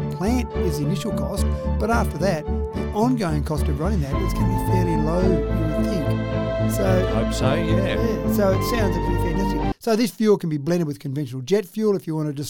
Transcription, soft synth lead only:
0.00 0.85 A4 loud
0.83 1.39 D5 loud
1.37 1.80 C5 medium
1.79 1.91 A#4 medium
1.91 3.81 A4 medium
4.13 4.41 C6 loud
4.39 5.26 A5 loud
5.24 6.33 E5 loud
6.33 7.44 E5 loud
7.42 8.52 C5 loud
8.53 8.82 C6 loud
8.81 9.64 A#5 loud
9.62 9.72 G5 loud

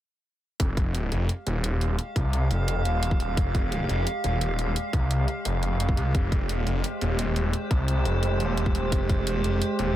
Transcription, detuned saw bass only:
0.60 1.10 F1 loud
1.12 1.28 F1 loud
1.46 1.97 D#1 loud
2.16 2.49 C2 medium
2.51 2.84 F1 loud
2.85 3.36 D#1 loud
3.37 3.88 F1 loud
3.89 4.05 F1 loud
4.24 4.75 D#1 medium
4.93 5.27 C2 medium
5.45 5.96 F1 loud
5.97 6.13 C2 loud
6.15 6.65 F1 medium
6.67 6.83 F1 loud
7.01 7.52 D#1 loud
7.71 8.04 C2 medium
8.05 8.39 F1 loud
8.40 8.91 D#1 medium
8.92 9.43 F1 loud
9.44 9.60 F1 loud
9.79 9.95 D#1 loud

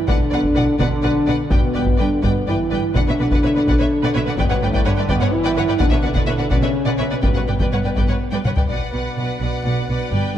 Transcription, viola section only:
0.07 0.15 B4 medium
0.32 0.40 B4 medium
0.55 0.63 B4 soft
0.79 0.87 B4 medium
1.03 1.11 B4 medium
1.27 1.35 B4 medium
1.51 1.59 B4 soft
1.74 1.82 B4 soft
1.98 2.06 B4 soft
2.23 2.31 B4 soft
2.47 2.55 B4 soft
2.71 2.79 B4 soft
2.94 2.99 B4 medium
3.07 3.12 B4 soft
3.19 3.24 B4 soft
3.31 3.35 B4 medium
3.43 3.47 B4 soft
3.55 3.60 B4 soft
3.67 3.72 B4 soft
3.79 3.84 B4 soft
4.03 4.07 B4 medium
4.14 4.19 B4 medium
4.25 4.30 B4 medium
4.38 4.43 B4 medium
4.50 4.55 B4 medium
4.62 4.67 B4 soft
4.73 4.78 B4 medium
4.86 4.91 B4 medium
4.97 5.01 B4 medium
5.09 5.14 B4 medium
5.21 5.25 B4 medium
5.44 5.49 B4 medium
5.56 5.61 B4 medium
5.68 5.73 B4 medium
5.80 5.85 B4 medium
5.92 5.97 B4 soft
6.03 6.08 B4 medium
6.15 6.20 B4 medium
6.28 6.33 B4 soft
6.40 6.45 B4 soft
6.51 6.56 B4 medium
6.63 6.68 B4 soft
6.87 6.92 B4 medium
6.99 7.04 B4 soft
7.11 7.16 B4 soft
7.23 7.28 B4 medium
7.36 7.41 B4 soft
7.47 7.52 B4 soft
7.61 7.66 B4 medium
7.73 7.77 B4 soft
7.85 7.90 B4 soft
7.97 8.02 B4 medium
8.09 8.14 B4 soft
8.34 8.38 B4 soft
8.46 8.51 B4 soft
8.57 8.62 B4 soft
8.69 8.92 B4 soft
8.93 9.17 B4 soft
9.18 9.41 B4 soft
9.42 9.64 B4 soft
9.65 9.88 B4 soft
9.89 10.11 B4 soft
10.12 10.35 B4 soft

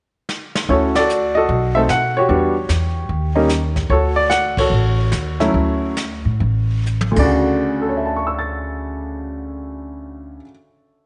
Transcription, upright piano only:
0.69 0.93 A3 soft
0.69 0.93 C#4 soft
0.69 0.93 E4 soft
0.69 0.94 F#4 medium
0.69 0.97 A4 medium
0.69 0.76 C#5 medium
0.96 1.36 F#4 medium
0.96 1.36 A4 medium
0.96 1.37 D5 medium
1.35 2.13 F#4 medium
1.35 1.76 A4 medium
1.35 1.73 D#5 medium
1.75 1.88 A3 medium
1.75 1.88 C4 medium
1.75 1.88 D#4 medium
1.75 1.88 A4 medium
1.75 1.80 E5 medium
1.90 2.15 F#5 medium
2.17 2.27 F#4 medium
2.17 3.74 G4 medium
2.17 3.73 C#5 medium
2.29 2.53 G3 medium
2.29 2.53 B3 medium
2.29 2.54 D4 medium
2.29 2.53 F#4 medium
3.35 3.48 G3 medium
3.35 3.48 A#3 medium
3.35 3.48 C#4 medium
3.35 3.48 D#4 medium
3.90 4.58 F#4 medium
3.90 4.58 A4 medium
3.90 4.15 C#5 medium
4.16 4.29 D5 medium
4.30 4.58 F#5 medium
4.59 6.83 F#4 soft
4.59 6.83 A4 medium
4.59 6.83 C#5 medium
5.40 5.94 F#3 medium
5.40 5.94 A3 medium
5.40 5.94 C#4 medium
5.40 5.94 E4 medium
7.11 10.37 D2 medium
7.16 10.45 C#3 medium
7.16 10.41 D3 soft
7.16 10.41 D5 medium
7.23 10.48 F#4 medium
7.82 11.03 A4 soft
7.89 11.06 C#5 soft
7.97 11.06 E5 soft
8.06 11.06 A5 soft
8.16 11.06 C#6 soft
8.27 11.06 E6 soft
8.39 11.06 A6 soft

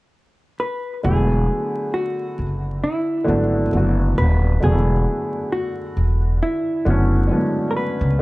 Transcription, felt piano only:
1.03 2.41 D3 medium
1.03 2.41 F#3 medium
1.03 2.42 A3 medium
1.03 2.43 B3 medium
1.08 2.43 E4 medium
3.24 3.61 D3 medium
3.24 3.62 F#3 medium
3.24 3.63 A3 medium
3.24 3.63 B3 medium
3.29 3.64 D4 medium
3.72 4.43 D3 medium
3.72 4.44 F#3 medium
3.72 4.44 A3 medium
3.72 4.45 B3 medium
3.77 4.46 F#4 medium
4.60 5.98 D3 medium
4.60 5.99 F#3 medium
4.60 5.99 A3 medium
4.60 6.00 B3 medium
4.65 4.71 D4 medium
4.72 6.04 E4 medium
6.85 7.21 D3 medium
6.85 7.22 F#3 medium
6.85 7.22 A3 medium
6.85 7.23 B3 medium
6.90 7.24 C#4 medium
7.27 8.00 D3 medium
7.27 8.00 F#3 medium
7.27 7.38 G#3 soft
7.27 8.02 B3 medium
7.33 8.04 A3 medium
7.33 8.02 D4 medium

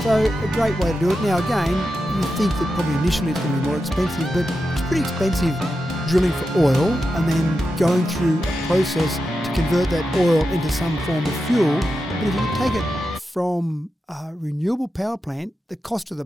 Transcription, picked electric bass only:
0.11 0.22 G1 medium
0.39 0.72 G1 medium
0.82 0.93 G1 medium
1.10 1.21 E2 medium
1.37 1.49 A1 medium
1.66 1.88 D2 medium
2.08 2.30 C2 medium
2.37 2.48 D2 medium
2.65 2.98 D2 medium
3.07 3.18 D2 medium
3.35 3.47 C3 medium
3.64 3.75 D2 medium
3.92 4.14 F2 loud
4.34 4.56 D2 medium
4.62 4.73 F2 medium
4.90 5.23 F2 medium
5.33 5.44 F2 medium
5.61 5.72 D3 medium
5.89 6.01 D2 medium
6.18 6.40 C#2 medium
6.60 6.82 C2 medium
6.87 6.99 C#2 medium
7.16 7.49 C#2 medium
7.59 7.70 C#2 medium
7.86 7.98 A#2 loud
8.15 8.26 C#2 medium
8.43 8.54 C#2 loud
8.72 8.83 C2 medium
9.00 9.22 C#2 medium
9.27 9.71 A#2 medium
9.84 9.96 F2 medium
9.99 10.21 C2 medium
10.41 10.52 C#3 loud
10.69 10.80 D2 loud
10.98 11.09 C2 loud
11.25 11.47 D2 medium
11.53 11.97 C3 medium
12.10 12.21 F#2 medium
12.25 12.47 C2 medium
12.67 12.78 A1 loud

